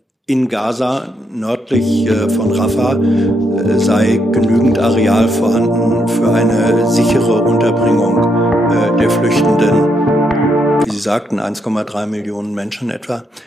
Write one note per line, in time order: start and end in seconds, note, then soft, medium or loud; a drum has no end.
1.73 2.06 G2 medium
1.73 5.51 G3 medium
1.73 2.06 A#3 medium
1.73 9.32 A#3 medium
1.73 2.07 A#3 medium
1.73 2.07 D4 medium
1.73 10.85 D4 medium
1.73 2.07 D4 medium
1.73 2.07 G4 medium
1.73 2.07 A4 medium
1.73 5.51 A4 medium
1.73 2.07 A4 medium
1.73 2.07 D5 medium
2.09 2.19 G2 medium
2.09 2.19 A#3 medium
2.09 2.42 A#3 medium
2.09 2.42 D4 medium
2.09 2.19 D4 medium
2.09 2.42 G4 medium
2.09 2.19 G4 medium
2.09 2.42 A4 medium
2.09 2.19 A4 medium
2.09 2.42 D5 medium
2.45 2.78 G2 medium
2.45 2.78 A#3 medium
2.45 2.78 D4 medium
2.45 2.78 G4 medium
2.45 2.78 A4 medium
2.45 2.78 D5 loud
2.69 finger snap medium
2.80 3.25 G2 medium
2.80 3.25 A#3 medium
2.80 3.14 A#3 medium
2.80 3.14 D4 medium
2.80 3.26 D4 medium
2.80 3.14 G4 medium
2.80 3.26 G4 medium
2.80 3.14 A4 medium
2.80 3.26 A4 medium
2.80 3.14 D5 loud
3.17 3.61 A#3 medium
3.17 3.61 D4 medium
3.17 3.61 G4 medium
3.17 3.61 A4 medium
3.17 3.61 F5 medium
3.28 3.38 G2 medium
3.28 3.38 A#3 medium
3.28 3.38 D4 medium
3.28 3.38 G4 medium
3.28 3.39 A4 medium
3.28 finger snap medium
3.64 3.97 G2 medium
3.64 3.97 A#3 medium
3.64 3.97 D4 medium
3.64 3.97 G4 medium
3.64 3.97 A4 medium
3.64 3.97 D5 loud
3.99 4.09 G2 medium
3.99 4.10 A#3 medium
3.99 4.33 A#3 medium
3.99 4.33 D4 medium
3.99 4.10 D4 medium
3.99 4.33 G4 medium
3.99 4.10 G4 medium
3.99 4.33 A4 medium
3.99 4.10 A4 medium
3.99 4.33 D5 medium
4.35 4.68 G2 medium
4.35 4.68 A#3 medium
4.35 4.68 D4 medium
4.35 4.68 G4 medium
4.35 4.69 G4 medium
4.35 4.68 A4 medium
4.35 4.69 A4 medium
4.35 4.68 D5 loud
4.71 5.16 G2 medium
4.71 5.16 A#3 medium
4.71 5.04 A#3 medium
4.71 5.04 D4 medium
4.71 5.16 D4 medium
4.71 5.04 G4 medium
4.71 5.16 G4 medium
4.71 5.04 A4 medium
4.71 5.16 A4 medium
4.71 5.04 D5 medium
4.71 finger snap medium
5.07 5.52 A#3 medium
5.07 5.52 D4 medium
5.07 5.52 G4 medium
5.07 5.52 A4 medium
5.07 5.52 F5 medium
5.18 5.28 G2 medium
5.18 5.29 A#3 medium
5.18 5.29 D4 medium
5.18 5.29 G4 medium
5.18 5.29 A4 medium
5.18 finger snap medium
5.54 5.87 A#2 medium
5.54 10.85 F3 medium
5.54 5.87 A#3 medium
5.54 5.88 D4 medium
5.54 5.88 F4 medium
5.54 5.88 A#4 loud
5.54 9.32 A#4 medium
5.54 5.88 A#4 medium
5.90 6.00 A#2 medium
5.90 6.00 A#3 medium
5.90 6.23 D4 medium
5.90 6.00 D4 medium
5.90 6.23 F4 medium
5.90 6.00 F4 medium
5.90 6.23 A#4 medium
5.90 6.00 A#4 medium
6.26 6.59 A#2 medium
6.26 6.59 A#3 medium
6.26 6.59 D4 medium
6.26 6.59 F4 medium
6.26 6.59 A#4 loud
6.26 6.59 A#4 medium
6.50 finger snap medium
6.61 7.06 A#2 medium
6.61 7.06 A#3 medium
6.61 6.95 D4 medium
6.61 7.07 D4 medium
6.61 6.95 F4 medium
6.61 7.07 F4 medium
6.61 6.95 A#4 medium
6.61 7.07 A#4 medium
6.97 7.42 D4 medium
6.97 7.42 F4 medium
6.97 7.42 D5 medium
7.09 7.19 A#2 medium
7.09 7.19 A#3 medium
7.09 7.19 D4 medium
7.09 7.19 F4 medium
7.09 7.20 A#4 medium
7.09 finger snap medium
7.45 7.78 A#2 medium
7.45 7.78 A#3 medium
7.45 7.78 D4 medium
7.45 7.78 F4 medium
7.45 7.78 A#4 medium
7.80 7.90 A#2 medium
7.80 7.90 A#3 medium
7.80 8.14 D4 medium
7.80 7.91 D4 medium
7.80 8.14 F4 medium
7.80 7.91 F4 medium
7.80 8.14 A#4 medium
7.80 7.91 A#4 medium
8.16 8.49 A#2 medium
8.16 8.49 A#3 medium
8.16 8.49 D4 medium
8.16 8.49 F4 medium
8.16 8.50 F4 medium
8.16 8.49 A#4 loud
8.16 8.50 A#4 medium
8.52 8.61 A#2 medium
8.52 8.62 A#3 medium
8.52 8.74 D4 medium
8.52 8.62 D4 medium
8.52 8.74 F4 medium
8.52 8.62 F4 medium
8.52 8.74 A#4 loud
8.52 8.62 A#4 medium
8.52 finger snap medium
8.64 8.74 A#2 medium
8.64 8.74 A#3 medium
8.64 8.74 D4 medium
8.64 8.74 F4 medium
8.64 8.74 A#4 medium
8.76 8.85 D4 medium
8.76 8.85 F4 medium
8.76 8.85 C5 loud
8.88 9.33 D4 medium
8.88 9.33 F4 medium
8.88 9.33 C5 medium
8.99 9.15 A#2 medium
8.99 9.15 A#3 medium
8.99 9.16 D4 medium
8.99 9.16 F4 medium
8.99 9.16 C5 medium
8.99 finger snap medium
9.35 9.68 D3 medium
9.35 9.68 A3 medium
9.35 10.85 A3 medium
9.35 9.68 D4 medium
9.35 9.69 D4 medium
9.35 9.68 F4 medium
9.35 9.69 F4 medium
9.35 9.68 A4 loud
9.35 10.85 A4 medium
9.35 9.69 A4 medium
9.71 9.81 D3 medium
9.71 9.81 A3 medium
9.71 10.04 D4 medium
9.71 9.81 D4 medium
9.71 10.04 F4 medium
9.71 9.81 F4 medium
9.71 10.04 A4 medium
9.71 9.81 A4 medium
10.07 10.40 D3 medium
10.07 10.40 A3 medium
10.07 10.40 D4 medium
10.07 10.40 F4 medium
10.07 10.40 A4 loud
10.07 10.40 A4 medium
10.31 finger snap medium
10.42 10.85 D3 medium
10.42 10.85 A3 medium
10.42 10.76 D4 medium
10.42 10.85 D4 medium
10.42 10.76 F4 medium
10.42 10.85 F4 medium
10.42 10.76 A4 loud
10.42 10.85 A4 medium
10.78 10.85 D4 medium
10.78 10.85 F4 medium
10.78 10.85 D5 medium